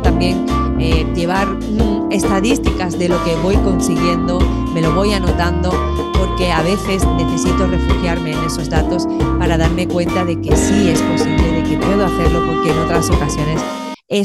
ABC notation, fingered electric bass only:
X:1
M:4/4
L:1/16
Q:"Swing 16ths" 1/4=69
K:Bb
V:1 name="Fingered electric bass" clef=bass
B,,, z C,, C,, B,,, z A,,,2 z2 A,,,2 G,,,2 A,,,2 | B,,, z A,,, A,,, B,,, z B,,,2 E,,2 D,, z B,,,2 A,,,2 | B,,, z C,, C,, B,,, z A,,,2 z2 C,,2 G,,,2 G,,,2 | F,,,2 G,,,2 F,,,2 A,,,2 F,,, z F,,, G,,, A,,,2 z2 |]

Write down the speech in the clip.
también eh, llevar mm, estadísticas de lo que voy consiguiendo, me lo voy anotando, porque a veces necesito refugiarme en esos datos para darme cuenta de que sí es posible, de que puedo hacerlo, porque en otras ocasiones he